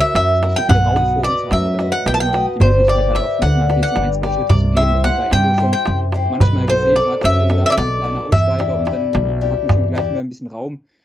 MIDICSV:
0, 0, Header, 1, 5, 480
1, 0, Start_track
1, 0, Tempo, 545455
1, 613, Time_signature, 7, 3, 24, 8
1, 8976, End_track
2, 0, Start_track
2, 0, Title_t, "Bouzouki"
2, 0, Program_c, 0, 25
2, 4, Note_on_c, 0, 76, 96
2, 120, Note_off_c, 0, 76, 0
2, 139, Note_on_c, 0, 76, 87
2, 471, Note_off_c, 0, 76, 0
2, 495, Note_on_c, 0, 79, 99
2, 606, Note_off_c, 0, 79, 0
2, 610, Note_on_c, 0, 78, 90
2, 1058, Note_off_c, 0, 78, 0
2, 1094, Note_on_c, 0, 74, 81
2, 1317, Note_off_c, 0, 74, 0
2, 1344, Note_on_c, 0, 76, 84
2, 1674, Note_off_c, 0, 76, 0
2, 1689, Note_on_c, 0, 78, 86
2, 1802, Note_off_c, 0, 78, 0
2, 1826, Note_on_c, 0, 79, 93
2, 1877, Note_off_c, 0, 79, 0
2, 1884, Note_on_c, 0, 81, 82
2, 1935, Note_off_c, 0, 81, 0
2, 1939, Note_on_c, 0, 79, 86
2, 2157, Note_off_c, 0, 79, 0
2, 2300, Note_on_c, 0, 72, 81
2, 2543, Note_off_c, 0, 72, 0
2, 2546, Note_on_c, 0, 74, 85
2, 2777, Note_on_c, 0, 76, 78
2, 2786, Note_off_c, 0, 74, 0
2, 2998, Note_off_c, 0, 76, 0
2, 3008, Note_on_c, 0, 78, 85
2, 3344, Note_off_c, 0, 78, 0
2, 3368, Note_on_c, 0, 78, 80
2, 3593, Note_off_c, 0, 78, 0
2, 3955, Note_on_c, 0, 74, 73
2, 4185, Note_off_c, 0, 74, 0
2, 4195, Note_on_c, 0, 76, 79
2, 4425, Note_off_c, 0, 76, 0
2, 4435, Note_on_c, 0, 78, 86
2, 4666, Note_off_c, 0, 78, 0
2, 4688, Note_on_c, 0, 79, 99
2, 5031, Note_off_c, 0, 79, 0
2, 5041, Note_on_c, 0, 79, 84
2, 5269, Note_off_c, 0, 79, 0
2, 5642, Note_on_c, 0, 71, 79
2, 5889, Note_off_c, 0, 71, 0
2, 5892, Note_on_c, 0, 72, 93
2, 6115, Note_off_c, 0, 72, 0
2, 6124, Note_on_c, 0, 74, 83
2, 6351, Note_off_c, 0, 74, 0
2, 6381, Note_on_c, 0, 76, 102
2, 6711, Note_off_c, 0, 76, 0
2, 6741, Note_on_c, 0, 76, 94
2, 6764, Note_off_c, 0, 76, 0
2, 6776, Note_on_c, 0, 74, 78
2, 6794, Note_on_c, 0, 76, 98
2, 6799, Note_off_c, 0, 74, 0
2, 6838, Note_off_c, 0, 76, 0
2, 6842, Note_on_c, 0, 74, 90
2, 7294, Note_off_c, 0, 74, 0
2, 7324, Note_on_c, 0, 76, 82
2, 8737, Note_off_c, 0, 76, 0
2, 8976, End_track
3, 0, Start_track
3, 0, Title_t, "Steel-string acoustic guitar"
3, 0, Program_c, 1, 25
3, 0, Note_on_c, 1, 49, 66
3, 0, Note_on_c, 1, 64, 44
3, 0, Note_on_c, 1, 66, 44
3, 0, Note_on_c, 1, 70, 57
3, 115, Note_off_c, 1, 49, 0
3, 134, Note_on_c, 1, 54, 64
3, 282, Note_off_c, 1, 64, 0
3, 282, Note_off_c, 1, 66, 0
3, 286, Note_off_c, 1, 70, 0
3, 374, Note_on_c, 1, 64, 46
3, 376, Note_on_c, 1, 66, 45
3, 384, Note_on_c, 1, 70, 43
3, 566, Note_off_c, 1, 64, 0
3, 568, Note_off_c, 1, 66, 0
3, 570, Note_off_c, 1, 70, 0
3, 599, Note_off_c, 1, 54, 0
3, 607, Note_on_c, 1, 59, 61
3, 846, Note_on_c, 1, 66, 47
3, 853, Note_on_c, 1, 71, 37
3, 854, Note_on_c, 1, 75, 53
3, 1075, Note_off_c, 1, 59, 0
3, 1087, Note_off_c, 1, 66, 0
3, 1091, Note_off_c, 1, 71, 0
3, 1094, Note_off_c, 1, 75, 0
3, 1097, Note_on_c, 1, 66, 45
3, 1100, Note_on_c, 1, 71, 43
3, 1109, Note_on_c, 1, 75, 45
3, 1337, Note_on_c, 1, 54, 65
3, 1479, Note_off_c, 1, 66, 0
3, 1482, Note_off_c, 1, 71, 0
3, 1484, Note_off_c, 1, 75, 0
3, 1577, Note_on_c, 1, 66, 47
3, 1585, Note_on_c, 1, 71, 38
3, 1588, Note_on_c, 1, 75, 51
3, 1800, Note_off_c, 1, 54, 0
3, 1814, Note_on_c, 1, 59, 65
3, 1960, Note_off_c, 1, 66, 0
3, 1961, Note_off_c, 1, 71, 0
3, 1965, Note_off_c, 1, 75, 0
3, 2048, Note_on_c, 1, 66, 47
3, 2054, Note_on_c, 1, 71, 39
3, 2063, Note_on_c, 1, 75, 46
3, 2242, Note_off_c, 1, 66, 0
3, 2246, Note_off_c, 1, 71, 0
3, 2248, Note_off_c, 1, 75, 0
3, 2278, Note_off_c, 1, 59, 0
3, 2300, Note_on_c, 1, 55, 59
3, 2526, Note_on_c, 1, 67, 44
3, 2532, Note_on_c, 1, 71, 36
3, 2533, Note_on_c, 1, 74, 49
3, 2759, Note_off_c, 1, 67, 0
3, 2761, Note_off_c, 1, 55, 0
3, 2764, Note_off_c, 1, 71, 0
3, 2765, Note_off_c, 1, 74, 0
3, 2769, Note_on_c, 1, 67, 46
3, 2772, Note_on_c, 1, 71, 45
3, 2779, Note_on_c, 1, 74, 44
3, 3012, Note_on_c, 1, 50, 69
3, 3154, Note_off_c, 1, 67, 0
3, 3157, Note_off_c, 1, 71, 0
3, 3158, Note_off_c, 1, 74, 0
3, 3248, Note_on_c, 1, 67, 48
3, 3253, Note_on_c, 1, 71, 42
3, 3259, Note_on_c, 1, 74, 43
3, 3477, Note_off_c, 1, 50, 0
3, 3488, Note_on_c, 1, 55, 60
3, 3633, Note_off_c, 1, 67, 0
3, 3637, Note_off_c, 1, 71, 0
3, 3638, Note_off_c, 1, 74, 0
3, 3724, Note_on_c, 1, 67, 49
3, 3732, Note_on_c, 1, 71, 38
3, 3734, Note_on_c, 1, 74, 51
3, 3920, Note_off_c, 1, 67, 0
3, 3922, Note_off_c, 1, 71, 0
3, 3925, Note_off_c, 1, 74, 0
3, 3955, Note_off_c, 1, 55, 0
3, 3965, Note_on_c, 1, 48, 61
3, 4190, Note_on_c, 1, 64, 43
3, 4196, Note_on_c, 1, 67, 36
3, 4201, Note_on_c, 1, 72, 54
3, 4432, Note_off_c, 1, 64, 0
3, 4433, Note_off_c, 1, 48, 0
3, 4437, Note_off_c, 1, 67, 0
3, 4437, Note_off_c, 1, 72, 0
3, 4443, Note_on_c, 1, 64, 43
3, 4446, Note_on_c, 1, 67, 44
3, 4450, Note_on_c, 1, 72, 43
3, 4684, Note_on_c, 1, 55, 70
3, 4830, Note_off_c, 1, 64, 0
3, 4833, Note_off_c, 1, 67, 0
3, 4833, Note_off_c, 1, 72, 0
3, 4921, Note_on_c, 1, 64, 49
3, 4929, Note_on_c, 1, 72, 58
3, 4930, Note_on_c, 1, 67, 41
3, 5153, Note_off_c, 1, 55, 0
3, 5164, Note_on_c, 1, 48, 60
3, 5310, Note_off_c, 1, 64, 0
3, 5312, Note_off_c, 1, 67, 0
3, 5313, Note_off_c, 1, 72, 0
3, 5404, Note_on_c, 1, 64, 48
3, 5410, Note_on_c, 1, 67, 45
3, 5417, Note_on_c, 1, 72, 48
3, 5599, Note_off_c, 1, 64, 0
3, 5603, Note_off_c, 1, 67, 0
3, 5604, Note_off_c, 1, 72, 0
3, 5633, Note_off_c, 1, 48, 0
3, 5649, Note_on_c, 1, 47, 60
3, 5874, Note_on_c, 1, 59, 44
3, 5878, Note_on_c, 1, 63, 37
3, 5886, Note_on_c, 1, 69, 52
3, 6114, Note_off_c, 1, 59, 0
3, 6116, Note_off_c, 1, 47, 0
3, 6118, Note_off_c, 1, 63, 0
3, 6123, Note_off_c, 1, 69, 0
3, 6125, Note_on_c, 1, 59, 48
3, 6129, Note_on_c, 1, 63, 42
3, 6134, Note_on_c, 1, 69, 50
3, 6360, Note_on_c, 1, 54, 69
3, 6512, Note_off_c, 1, 59, 0
3, 6514, Note_off_c, 1, 63, 0
3, 6517, Note_off_c, 1, 69, 0
3, 6594, Note_on_c, 1, 59, 49
3, 6602, Note_on_c, 1, 69, 54
3, 6603, Note_on_c, 1, 63, 41
3, 6832, Note_off_c, 1, 54, 0
3, 6850, Note_on_c, 1, 47, 60
3, 6987, Note_off_c, 1, 59, 0
3, 6989, Note_off_c, 1, 63, 0
3, 6991, Note_off_c, 1, 69, 0
3, 7073, Note_on_c, 1, 59, 49
3, 7077, Note_on_c, 1, 63, 42
3, 7087, Note_on_c, 1, 69, 46
3, 7274, Note_off_c, 1, 63, 0
3, 7276, Note_off_c, 1, 59, 0
3, 7276, Note_off_c, 1, 69, 0
3, 7317, Note_off_c, 1, 47, 0
3, 7321, Note_on_c, 1, 52, 55
3, 7556, Note_on_c, 1, 62, 44
3, 7562, Note_on_c, 1, 67, 51
3, 7563, Note_on_c, 1, 64, 34
3, 7779, Note_off_c, 1, 62, 0
3, 7783, Note_off_c, 1, 64, 0
3, 7789, Note_on_c, 1, 62, 45
3, 7791, Note_off_c, 1, 67, 0
3, 7793, Note_off_c, 1, 52, 0
3, 7794, Note_on_c, 1, 64, 44
3, 7802, Note_on_c, 1, 67, 50
3, 8035, Note_on_c, 1, 47, 70
3, 8184, Note_off_c, 1, 62, 0
3, 8187, Note_off_c, 1, 64, 0
3, 8192, Note_off_c, 1, 67, 0
3, 8282, Note_on_c, 1, 62, 50
3, 8286, Note_on_c, 1, 64, 36
3, 8287, Note_on_c, 1, 67, 56
3, 8512, Note_off_c, 1, 47, 0
3, 8531, Note_on_c, 1, 52, 60
3, 8673, Note_off_c, 1, 64, 0
3, 8674, Note_off_c, 1, 62, 0
3, 8675, Note_off_c, 1, 67, 0
3, 8757, Note_on_c, 1, 62, 48
3, 8765, Note_on_c, 1, 67, 57
3, 8768, Note_on_c, 1, 64, 41
3, 8958, Note_off_c, 1, 62, 0
3, 8962, Note_off_c, 1, 64, 0
3, 8964, Note_off_c, 1, 67, 0
3, 8976, Note_off_c, 1, 52, 0
3, 8976, End_track
4, 0, Start_track
4, 0, Title_t, "Upright bass"
4, 0, Program_c, 2, 32
4, 128, Note_on_c, 2, 42, 85
4, 466, Note_off_c, 2, 42, 0
4, 606, Note_on_c, 2, 35, 95
4, 1112, Note_off_c, 2, 35, 0
4, 1334, Note_on_c, 2, 42, 97
4, 1669, Note_off_c, 2, 42, 0
4, 1812, Note_on_c, 2, 35, 81
4, 2148, Note_off_c, 2, 35, 0
4, 2288, Note_on_c, 2, 31, 86
4, 2793, Note_off_c, 2, 31, 0
4, 3008, Note_on_c, 2, 38, 95
4, 3345, Note_off_c, 2, 38, 0
4, 3491, Note_on_c, 2, 31, 79
4, 3827, Note_off_c, 2, 31, 0
4, 3963, Note_on_c, 2, 36, 93
4, 4470, Note_off_c, 2, 36, 0
4, 4684, Note_on_c, 2, 43, 97
4, 5022, Note_off_c, 2, 43, 0
4, 5171, Note_on_c, 2, 42, 82
4, 5507, Note_off_c, 2, 42, 0
4, 5649, Note_on_c, 2, 35, 93
4, 6154, Note_off_c, 2, 35, 0
4, 6372, Note_on_c, 2, 42, 106
4, 6708, Note_off_c, 2, 42, 0
4, 6843, Note_on_c, 2, 35, 84
4, 7183, Note_off_c, 2, 35, 0
4, 7327, Note_on_c, 2, 40, 90
4, 7834, Note_off_c, 2, 40, 0
4, 8049, Note_on_c, 2, 35, 101
4, 8388, Note_off_c, 2, 35, 0
4, 8535, Note_on_c, 2, 40, 78
4, 8873, Note_off_c, 2, 40, 0
4, 8976, End_track
5, 0, Start_track
5, 0, Title_t, "Darbuka"
5, 135, Note_on_c, 9, 63, 79
5, 223, Note_off_c, 9, 63, 0
5, 376, Note_on_c, 9, 63, 73
5, 464, Note_off_c, 9, 63, 0
5, 499, Note_on_c, 9, 63, 27
5, 587, Note_off_c, 9, 63, 0
5, 620, Note_on_c, 9, 64, 100
5, 708, Note_off_c, 9, 64, 0
5, 845, Note_on_c, 9, 63, 72
5, 933, Note_off_c, 9, 63, 0
5, 1087, Note_on_c, 9, 63, 70
5, 1175, Note_off_c, 9, 63, 0
5, 1217, Note_on_c, 9, 63, 25
5, 1305, Note_off_c, 9, 63, 0
5, 1328, Note_on_c, 9, 63, 66
5, 1416, Note_off_c, 9, 63, 0
5, 1456, Note_on_c, 9, 63, 28
5, 1544, Note_off_c, 9, 63, 0
5, 1574, Note_on_c, 9, 63, 64
5, 1662, Note_off_c, 9, 63, 0
5, 1816, Note_on_c, 9, 63, 69
5, 1904, Note_off_c, 9, 63, 0
5, 1940, Note_on_c, 9, 63, 25
5, 2028, Note_off_c, 9, 63, 0
5, 2062, Note_on_c, 9, 63, 67
5, 2150, Note_off_c, 9, 63, 0
5, 2178, Note_on_c, 9, 63, 23
5, 2266, Note_off_c, 9, 63, 0
5, 2295, Note_on_c, 9, 64, 86
5, 2383, Note_off_c, 9, 64, 0
5, 2535, Note_on_c, 9, 63, 59
5, 2623, Note_off_c, 9, 63, 0
5, 2650, Note_on_c, 9, 63, 23
5, 2738, Note_off_c, 9, 63, 0
5, 2772, Note_on_c, 9, 63, 65
5, 2860, Note_off_c, 9, 63, 0
5, 3014, Note_on_c, 9, 63, 58
5, 3102, Note_off_c, 9, 63, 0
5, 3130, Note_on_c, 9, 63, 25
5, 3218, Note_off_c, 9, 63, 0
5, 3254, Note_on_c, 9, 63, 64
5, 3342, Note_off_c, 9, 63, 0
5, 3482, Note_on_c, 9, 63, 70
5, 3570, Note_off_c, 9, 63, 0
5, 3726, Note_on_c, 9, 63, 66
5, 3814, Note_off_c, 9, 63, 0
5, 3843, Note_on_c, 9, 63, 25
5, 3931, Note_off_c, 9, 63, 0
5, 3959, Note_on_c, 9, 64, 95
5, 4047, Note_off_c, 9, 64, 0
5, 4200, Note_on_c, 9, 63, 67
5, 4288, Note_off_c, 9, 63, 0
5, 4317, Note_on_c, 9, 63, 24
5, 4405, Note_off_c, 9, 63, 0
5, 4438, Note_on_c, 9, 63, 66
5, 4526, Note_off_c, 9, 63, 0
5, 4676, Note_on_c, 9, 63, 59
5, 4764, Note_off_c, 9, 63, 0
5, 4791, Note_on_c, 9, 63, 27
5, 4879, Note_off_c, 9, 63, 0
5, 4911, Note_on_c, 9, 63, 66
5, 4999, Note_off_c, 9, 63, 0
5, 5153, Note_on_c, 9, 63, 70
5, 5241, Note_off_c, 9, 63, 0
5, 5389, Note_on_c, 9, 63, 63
5, 5477, Note_off_c, 9, 63, 0
5, 5506, Note_on_c, 9, 63, 25
5, 5594, Note_off_c, 9, 63, 0
5, 5636, Note_on_c, 9, 64, 84
5, 5724, Note_off_c, 9, 64, 0
5, 5879, Note_on_c, 9, 63, 64
5, 5967, Note_off_c, 9, 63, 0
5, 6000, Note_on_c, 9, 63, 22
5, 6088, Note_off_c, 9, 63, 0
5, 6122, Note_on_c, 9, 63, 63
5, 6210, Note_off_c, 9, 63, 0
5, 6349, Note_on_c, 9, 63, 63
5, 6437, Note_off_c, 9, 63, 0
5, 6481, Note_on_c, 9, 63, 26
5, 6569, Note_off_c, 9, 63, 0
5, 6599, Note_on_c, 9, 63, 67
5, 6687, Note_off_c, 9, 63, 0
5, 6848, Note_on_c, 9, 63, 64
5, 6936, Note_off_c, 9, 63, 0
5, 7208, Note_on_c, 9, 63, 25
5, 7296, Note_off_c, 9, 63, 0
5, 7324, Note_on_c, 9, 64, 81
5, 7412, Note_off_c, 9, 64, 0
5, 7448, Note_on_c, 9, 63, 25
5, 7536, Note_off_c, 9, 63, 0
5, 7567, Note_on_c, 9, 63, 65
5, 7655, Note_off_c, 9, 63, 0
5, 7687, Note_on_c, 9, 63, 25
5, 7775, Note_off_c, 9, 63, 0
5, 7805, Note_on_c, 9, 63, 68
5, 7893, Note_off_c, 9, 63, 0
5, 7930, Note_on_c, 9, 63, 25
5, 8018, Note_off_c, 9, 63, 0
5, 8050, Note_on_c, 9, 63, 64
5, 8138, Note_off_c, 9, 63, 0
5, 8175, Note_on_c, 9, 63, 30
5, 8263, Note_off_c, 9, 63, 0
5, 8530, Note_on_c, 9, 63, 76
5, 8530, Note_on_c, 9, 64, 71
5, 8618, Note_off_c, 9, 63, 0
5, 8618, Note_off_c, 9, 64, 0
5, 8657, Note_on_c, 9, 63, 27
5, 8745, Note_off_c, 9, 63, 0
5, 8780, Note_on_c, 9, 63, 71
5, 8868, Note_off_c, 9, 63, 0
5, 8976, End_track
0, 0, End_of_file